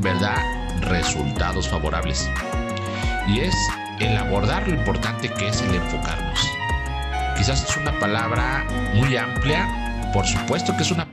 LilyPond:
<<
  \new Staff \with { instrumentName = "Viola" } { \time 6/8 \key ces \lydian \tempo 4. = 76 b''8 bes''8 aes''8 fis''8 f''8 dis''8 | ees''8 des''8 ees''8 des''4 ges''8 | ces'''8 bes''8 aes''8 ges''8 f''8 ees''8 | ees''8 d''8 ees''8 d''8 f''8 aes''8 |
ces'''8 bes''8 aes''8 ges''8 f''8 ees''8 | ees''8 des''8 ees''8 ees''4. | bes''8 aes''8 ges''8 f''8 ges''8 f''8 | }
  \new Staff \with { instrumentName = "Violin" } { \time 6/8 \key ces \lydian b''8 bes''8 aes''8 fis''8 f''8 dis''8 | ees''8 des''8 ees''8 des''4 ges''8 | ces'''8 bes''8 aes''8 ges''8 f''8 ees''8 | ees''8 d''8 ees''8 d''8 f''8 aes''8 |
ces'''8 bes''8 aes''8 ges''8 f''8 ees''8 | ees''8 des''8 ees''8 ees''4. | bes''8 aes''8 ges''8 f''8 ges''8 f''8 | }
  \new Staff \with { instrumentName = "Harpsichord" } { \time 6/8 \key ces \lydian r4. <b dis' fis'>4. | r4. <bes ges' bes'>4. | r4. <aes ees' ces''>4. | r4. <f' bes'>4. |
r4. <f' aes'>4. | r4. <bes ees' ges'>4. | <bes ees' aes'>4. <bes d' aes'>4. | }
  \new Staff \with { instrumentName = "Harpsichord" } { \clef bass \time 6/8 \key ces \lydian b,4. aes,4. | ges,4. bes,4. | aes,4. ces4. | bes,4. ces4. |
des2. | ees4. ces4. | bes,4. bes,4. | }
  \new Staff \with { instrumentName = "Cello" } { \clef bass \time 6/8 \key ces \lydian b,4. aes,4. | ges,4. bes,4. | aes,4. ces4. | bes,4. ces4. |
des2. | ees4. ces4. | bes,4. bes,4. | }
>>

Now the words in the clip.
verdad resultados favorables. Y es el abordar lo importante que es el enfocarnos. Quizás es una palabra muy amplia, por supuesto que es una